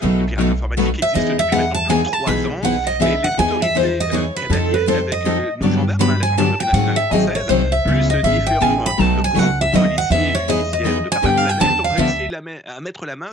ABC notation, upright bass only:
X:1
M:3/4
L:1/8
Q:"Swing" 1/4=161
K:E
V:1 name="Upright bass" clef=bass
B,,,6 | E,,6 | B,,,6 | E,,6 |
=F,,6 | =G,,6 | G,,2 A,,,2 ^B,,,2 | C,,2 G,,,2 A,,,2 |
B,,,2 C,,2 D,,2 | E,,6 | =G,,2 E,,2 =D,,2 |]